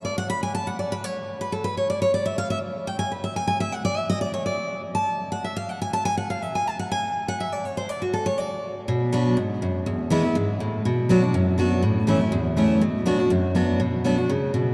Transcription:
\new Staff \with { instrumentName = "Steel-string acoustic guitar" } { \time 4/4 \key b \dorian \tempo 4 = 245 << { d''8 fis''8 b''8 gis''8 a''8 fis''8 d''8 b'8 | cis''4. b'8 a'8 b'8 cis''8 d''8 | cis''8 d''8 e''8 eis''8 e''8 r4 g''8 | gis''8 b'8 e''8 gis''8 gis''8 e''8 fis''8 d''8 |
e''8 dis''8 d''8 cis''8 d''4. r8 | a''4. fis''8 e''8 eis''8 fis''8 gis''8 | a''8 gis''8 fis''8 eis''8 e''8 gis''8 a''8 fis''8 | gis''4. fis''8 e''8 d''8 cis''8 c''8 |
d''8 fis'8 a'8 cis''8 d''4.~ d''16 r16 | r4 <fis b d' fis'>4 r2 | r4 <e gis b e'>8 <b e'>8 r2 | r4 <fis b d' fis'>8 <d' fis'>8 r4 <fis b d' fis'>4 |
r4 <e a cis' e'>8 e'8 r4 <e a cis' e'>4 | r4 <fis b d' fis'>8 <d' fis'>8 r4 <fis b d' fis'>4 | r4 <fis b d' fis'>8 <d' fis'>8 r2 | } \\ { r1 | r1 | r1 | r1 |
r1 | r1 | r1 | r1 |
r1 | b,2 gis,4 fis,4 | e,2 gis,4 a,4 | b,2 fis,2 |
a,2 e,2 | b,2 fis,2 | b,2 cis4 b,4 | } >> }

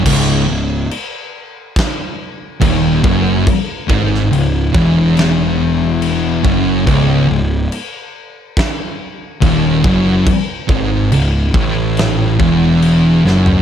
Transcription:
<<
  \new Staff \with { instrumentName = "Distorted electric guitar" } { \clef bass \time 4/4 \key cis \minor \tempo 4 = 70 cis,8 cis,8 r2 dis,8 fis,8 | r8 gis,8 cis,8 e,2 fis,8 | cis,8 cis,8 r2 dis,8 fis,8 | r8 gis,8 cis,8 a,4 e,4 fis,8 | }
  \new Staff \with { instrumentName = "Distorted electric guitar" } { \clef bass \time 4/4 \key cis \minor cis,8 cis,8 r2 dis,8 fis,8 | r8 gis,8 cis,8 e,2 fis,8 | cis,8 cis,8 r2 dis,8 fis,8 | r8 gis,8 cis,8 a,4 e,4 fis,8 | }
  \new Staff \with { instrumentName = "Picked electric bass" } { \clef bass \time 4/4 \key cis \minor cis,,8 cis,,8 r2 dis,,8 fis,,8 | r8 gis,,8 cis,,8 e,,2 fis,,8 | cis,,8 cis,,8 r2 dis,,8 fis,,8 | r8 gis,,8 cis,,8 a,,4 e,,4 fis,,8 | }
  \new DrumStaff \with { instrumentName = "Drums" } \drummode { \time 4/4 <cymc bd>4 cymc4 <cymc bd sn>4 <cymc bd>8 bd8 | <cymc bd>8 bd16 sn16 cymc8 bd8 <cymc sn>4 cymc8 bd8 | <cymc bd>4 cymc4 <cymc bd sn>4 <cymc bd>8 bd8 | <cymc bd>8 bd8 cymc8 bd8 <cymc sn>8 bd8 cymc8 sn16 tomfh16 | }
>>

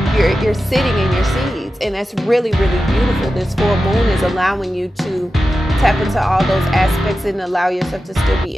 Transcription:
<<
  \new Staff \with { instrumentName = "Overdriven electric guitar" } { \clef bass \time 4/4 \key c \minor \tempo 4 = 85 <c, g, c>8 <c, g,>8 <f, c f>8 <c, g, c>8 r4. <ees, bes, ees>8 | <c, g, c>8 <c, g,>8 <f, c f>8 <c, g, c>8 r4. <ees, bes, ees>8 | <c, g, c>8 <c, g,>8 <f, c f>8 <c, g, c>8 r4. <ees, bes, ees>8 | }
  \new Staff \with { instrumentName = "Fingered electric bass" } { \clef bass \time 4/4 \key c \minor c,,8 c,,8 f,,8 c,,8 r4. ees,,8 | c,,8 c,,8 f,,8 c,,8 r4. ees,,8 | c,,8 c,,8 f,,8 c,,8 r4. ees,,8 | }
  \new DrumStaff \with { instrumentName = "Drums" } \drummode { \time 4/4 <cymc bd>8 hh16 <hh sn>16 <hh sn>8 <hh bd>16 hh16 hh8 hh8 <hh sn>8 <hh bd>8 | <hh bd>8 hh16 <hh sn>16 <hh sn>8 <hh bd>8 hh8 hh8 <hh sn>8 <hh bd>16 hh16 | <hh bd>8 hh16 hh16 <hh sn>8 <hh bd>16 hh16 hh8 hh8 <hh sn>8 <hh bd>8 | }
>>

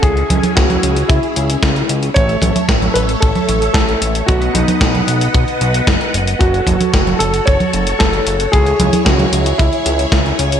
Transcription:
<<
  \new Staff \with { instrumentName = "String machine" } { \time 4/4 \key cis \minor \tempo 4 = 113 << { gis'1 | <a e''>1 | <b fis''>1 | cis''1~ |
cis''1 | } \\ { <cis' e'>1 | <a' cis''>1 | <b' dis''>1 | <fis' a'>1 |
<e' gis'>1 | } >> }
  \new Staff \with { instrumentName = "Grand piano" } { \time 4/4 \key cis \minor gis'4 fis'4 e'4. r8 | cis''4. b'8 a'4 a'4 | fis'8 dis'2. r8 | fis'4. a'8 cis''4 a'4 |
gis'4 fis'4 e'4. r8 | }
  \new Staff \with { instrumentName = "Analog synth bass" } { \clef bass \time 4/4 \key cis \minor cis,8 cis,8 cis,8 cis,8 cis,8 cis,8 cis,8 cis,8 | a,,8 a,,8 a,,8 a,,8 a,,8 a,,8 a,,8 a,,8 | b,,8 b,,8 b,,8 b,,8 b,,8 b,,8 fis,,8 fis,,8 | fis,,8 fis,,8 fis,,8 fis,,8 fis,,8 fis,,8 fis,,8 fis,,8 |
cis,8 cis,8 cis,8 cis,8 cis,8 cis,8 cis,8 cis,8 | }
  \new DrumStaff \with { instrumentName = "Drums" } \drummode { \time 4/4 <hh bd>16 hh16 <cgho hh>16 <cgho hh>16 <hh bd sn>16 <cgho hh>16 hh16 hh16 <hh bd>16 hh16 hh16 hh16 <hh bd sn>16 hh16 hh16 hh16 | <hh bd>16 hh16 <cgho hh bd>16 <cgho hh>16 <hh bd sn>16 <cgho hh>16 hh16 hh16 <hh bd>16 <cgho hh>16 hh16 hh16 <hh bd sn>16 hh16 hh16 hh16 | <hh bd>16 hh16 <cgho hh>16 <cgho hh>16 <hh bd sn>16 <cgho hh>16 hh16 hh16 <hh bd>16 hh16 hh16 hh16 <hh bd sn>16 hh16 hh16 hh16 | <hh bd>16 hh16 <cgho hh bd>16 <cgho hh>16 <hh bd sn>16 <cgho hh>16 hh16 hh16 <hh bd>16 <cgho hh>16 hh16 hh16 <hh bd sn>16 hh16 hh16 hh16 |
<hh bd>16 hh16 <cgho hh>16 <cgho hh>16 <hh bd sn>16 <cgho hh>16 hh16 hh16 <hh bd>16 hh16 hh16 hh16 <hh bd sn>16 hh16 hh16 hh16 | }
>>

